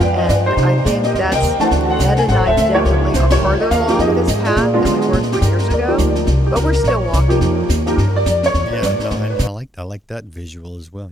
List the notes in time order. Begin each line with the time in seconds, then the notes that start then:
0.00 F2 B4 D5 G5, brush sweep, kick, snare
0.18 D#5
0.29 G2 D5, kick, snare, hi-hat pedal
0.46 D#4 G4 C5
0.57 C3, brush sweep, kick, snare
0.85 A#2 D5, kick, snare, hi-hat pedal
1.04 G4 A#4 D#5, snare
1.14 G2, brush sweep, kick, snare
1.23 D#2
1.32 C2 A#4 D#5 G5, snare, ride
1.42 D#2, hi-hat pedal
1.58 E3 A3 D4 F#4 F#5 A5, muted upright bass stroke, snare
1.63 C5
1.71 D2, brush sweep, kick, snare
1.90 A4 C5 F#5
1.99 C2, kick, snare, hi-hat pedal
2.17 G#5, snare
2.28 A1 A4 C5 F#5, brush sweep, kick, snare
2.36 F#1
2.45 D1 A4 C5 E5
2.57 D2, kick, snare, hi-hat pedal
2.74 F3 A#3 D#4 F4 G4 A#4 C#5
2.85 C#2, brush sweep, kick, snare
3.14 C2 C5, kick, snare, hi-hat pedal
3.31 F3 A#3 D#4 F4 G4 A#4 C#5, snare, ride
3.42 C#2, brush sweep
3.58 D#5, muted upright bass stroke
3.70 D#2 G#4 A#4 F5, kick, snare, hi-hat pedal
3.88 F3 A#3 D#4 G4, snare
3.99 F2 G4 G#4 D#5, brush sweep, kick, snare
4.28 G#2, kick, snare, hi-hat pedal
4.45 F4 G#4 D5, snare
4.56 A#2, brush sweep, kick, snare
4.73 G#3 B3 D4 F4
4.85 D3, kick, snare, hi-hat pedal
5.02 snare
5.13 A#2, brush sweep, kick, snare
5.23 snare
5.32 G4, snare
5.41 G2 A#4, kick, snare, hi-hat pedal
5.59 A#4, snare
5.70 D#2 D5, brush sweep, kick, snare
5.88 F3 A#3 D#4 G4
5.98 D2, kick, snare, hi-hat pedal
6.15 snare
6.26 C2, brush sweep, kick, snare
6.47 G4
6.55 C#2 A#4, kick, snare, hi-hat pedal
6.73 A#4, snare
6.84 A#1, brush sweep, kick, snare
6.88 C#5
7.12 C2, kick, snare, hi-hat pedal
7.28 F3 A#3 D#4 G4, snare
7.41 F2, brush sweep, kick, snare
7.69 D#2, kick, snare, hi-hat pedal
7.86 F3 A#3 D#4 G4 A#4, snare
7.97 G2, brush sweep, kick, snare
8.16 D5
8.25 F2, kick, snare, hi-hat pedal
8.43 C#5, snare
8.54 E2, brush sweep, kick, snare
8.70 B4, muted upright bass stroke
8.82 G2 D5, kick, snare, hi-hat pedal
8.99 muted upright bass stroke, snare
9.11 A2, brush sweep, kick, snare
9.30 B4
9.39 B2, kick, snare, hi-hat pedal